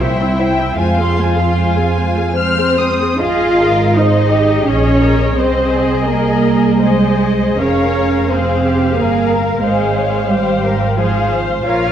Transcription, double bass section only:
0.00 0.78 C2 medium
0.78 2.93 F2 medium
3.20 4.63 G#1 medium
4.67 5.37 A#1 medium
5.37 7.56 C2 medium
7.61 8.94 F1 medium
8.97 9.63 G1 soft
9.63 11.61 G#1 medium
11.64 11.91 A#1 medium

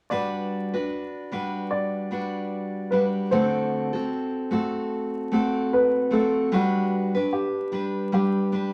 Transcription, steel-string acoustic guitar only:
0.11 0.73 G3 medium
0.11 0.73 D4 medium
0.11 0.73 F#4 medium
0.11 0.72 B4 medium
0.74 1.31 D4 soft
0.74 1.32 F#4 soft
0.74 1.31 B4 soft
1.32 2.10 G3 soft
1.32 2.11 D4 medium
1.32 2.12 F#4 soft
1.32 2.11 B4 medium
2.11 2.91 G3 soft
2.11 2.92 D4 soft
2.11 2.92 F#4 soft
2.11 2.92 B4 medium
2.92 3.32 G3 soft
2.92 3.32 D4 soft
2.92 3.31 F#4 soft
2.92 3.33 B4 medium
3.32 3.94 D3 medium
3.32 3.94 A3 medium
3.32 3.94 C4 medium
3.32 3.93 F#4 medium
3.32 3.92 A4 medium
3.93 4.51 C4 soft
3.93 4.50 F#4 soft
3.93 4.52 A4 medium
4.51 5.30 A3 medium
4.51 5.32 C4 soft
4.51 5.33 F#4 medium
4.51 5.33 A4 medium
5.32 6.09 A3 medium
5.32 6.10 C4 medium
5.32 6.12 F#4 medium
5.32 6.12 A4 medium
6.11 6.51 A3 soft
6.11 6.52 C4 medium
6.11 6.52 F#4 medium
6.11 6.53 A4 medium
6.52 7.15 G3 medium
6.52 7.15 D4 medium
6.52 7.15 F#4 medium
6.52 7.13 B4 medium
7.15 7.72 D4 soft
7.15 7.73 B4 medium
7.72 8.11 G3 soft
7.72 8.12 D4 soft
7.72 8.13 B4 medium
8.12 8.51 G3 medium
8.12 8.52 D4 medium
8.12 8.53 B4 medium
8.52 8.73 G3 soft
8.52 8.73 D4 medium
8.52 8.73 B4 medium

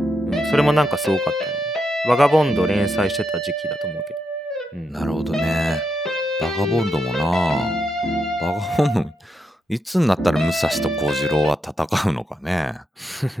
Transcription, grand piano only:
0.00 0.47 D2 medium
0.00 0.47 F3 medium
0.00 0.47 C4 medium
0.00 0.48 E4 medium
0.50 0.63 D2 medium
0.50 0.63 F3 medium
0.50 0.63 C4 medium
0.50 0.64 E4 medium
2.48 2.98 D2 medium
2.48 2.98 F3 soft
2.48 2.98 C4 soft
2.48 2.98 E4 medium
4.97 5.48 D2 medium
4.97 5.48 F3 medium
4.97 5.49 C4 medium
4.97 5.49 E4 medium
7.49 7.75 D2 soft
7.49 7.75 F3 soft
7.49 7.75 C4 soft
7.49 7.75 E4 medium
8.02 8.16 D2 medium
8.02 8.16 F3 medium
8.02 8.16 C4 medium
8.02 8.17 E4 medium
10.17 10.31 D2 medium
10.17 10.31 F3 medium
10.17 10.31 C4 medium
10.17 10.31 D4 medium
10.73 10.85 D2 medium
10.73 10.85 F3 medium
10.73 10.85 C4 medium
10.73 10.86 E4 medium

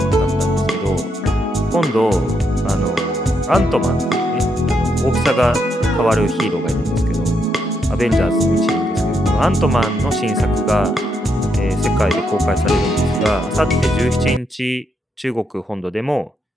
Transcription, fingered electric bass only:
0.00 0.65 F#1 medium
0.85 0.95 F#1 loud
1.26 1.39 G#1 medium
1.55 1.68 G#1 medium
2.12 2.25 B1 medium
2.28 2.65 G#1 medium
2.69 2.82 G#1 medium
3.26 3.39 F#1 medium
3.54 3.68 E1 medium
3.83 3.96 E1 medium
4.40 4.53 G#1 medium
4.57 5.22 E1 medium
5.42 5.52 E1 loud
5.83 5.96 A1 medium
6.12 6.25 A1 medium
6.69 6.82 C#2 medium
6.85 7.22 A1 medium
7.26 7.39 A1 loud
7.83 7.96 F#1 medium
8.12 8.25 F#1 medium
8.40 8.53 F#1 medium
8.97 9.10 A1 medium
9.14 9.79 F#1 medium
9.99 10.09 F#1 loud
10.40 10.53 G#1 loud
10.69 10.82 G#1 medium
11.26 11.39 B1 medium
11.42 11.99 G#1 medium
11.99 12.09 D#2 loud
12.40 12.53 D#2 medium
12.57 12.66 D#2 medium
12.69 12.82 E1 loud
12.97 13.10 E1 medium
13.54 13.68 G#1 medium
13.71 14.36 E1 medium

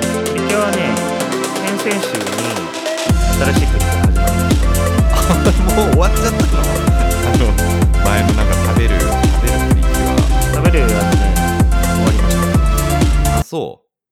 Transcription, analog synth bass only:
0.02 0.35 F2 loud
0.38 0.83 F2 loud
0.85 1.18 F2 loud
1.20 1.53 C2 medium
1.56 1.89 C2 loud
1.91 2.24 C2 loud
2.27 2.62 C2 loud
3.09 3.42 F2 medium
3.45 3.78 F2 medium
3.80 4.13 F2 loud
4.16 4.60 F2 medium
4.63 4.96 F2 loud
4.98 5.31 D2 medium
5.34 5.67 D2 loud
5.69 6.02 D2 loud
6.05 6.49 D2 loud
6.52 6.85 D2 loud
6.87 7.20 F2 loud
7.23 7.56 F2 medium
7.58 7.91 F2 loud
7.94 8.39 F2 loud
8.41 8.74 F2 loud
8.76 9.09 C2 loud
9.12 9.45 C2 medium
9.47 9.80 C2 loud
9.83 9.92 C2 loud
9.94 10.28 C2 loud
10.30 10.63 C2 loud
10.65 10.98 F2 loud
11.01 11.34 F2 loud
11.36 11.69 F2 loud
11.72 12.16 F2 loud
12.19 12.52 F2 loud
12.54 12.87 D2 loud
12.90 13.23 D2 loud
13.25 13.42 D2 loud

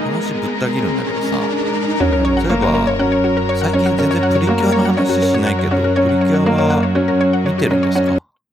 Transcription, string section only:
0.00 2.00 G#3 medium
0.00 2.73 G#4 medium
0.00 8.18 A#4 medium
0.00 2.00 D#5 medium
2.00 8.18 F#3 medium
2.13 8.18 F#4 medium
2.99 7.47 C#5 medium
7.32 8.18 D#5 medium

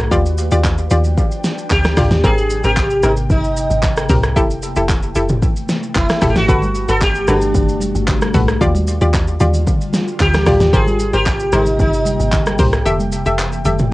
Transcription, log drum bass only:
0.00 0.10 B1 loud
0.12 0.50 D#2 loud
0.52 0.89 D#2 loud
0.91 1.17 D#2 loud
1.71 1.96 D2 loud
1.97 2.10 D2 loud
2.11 2.23 D#2 medium
2.24 2.63 G#1 loud
2.64 3.02 G#1 loud
3.04 3.29 G#1 loud
3.30 3.69 G1 loud
3.70 4.08 G#1 medium
4.10 4.38 C2 loud
4.36 4.75 F1 loud
4.77 5.14 F1 medium
5.16 5.41 F1 loud
5.96 6.09 F1 loud
6.22 6.35 F1 loud
6.36 6.48 G1 loud
6.49 6.87 G1 loud
6.89 7.27 G1 loud
7.28 7.54 G1 loud
7.55 7.94 F#1 loud
7.95 8.33 G1 medium
8.34 8.60 B1 loud
8.61 9.00 D#2 loud
9.01 9.39 D#2 loud
9.41 9.66 D#2 loud
10.21 10.46 D2 loud
10.47 10.60 D2 loud
10.61 10.73 D#2 medium
10.73 11.12 G#1 loud
11.14 11.51 G#1 medium
11.53 11.78 G#1 loud
11.80 12.18 G1 loud
12.20 12.58 G#1 loud
12.59 12.85 C2 loud
12.86 13.24 F1 loud
13.26 13.64 F1 medium
13.65 13.91 F1 loud

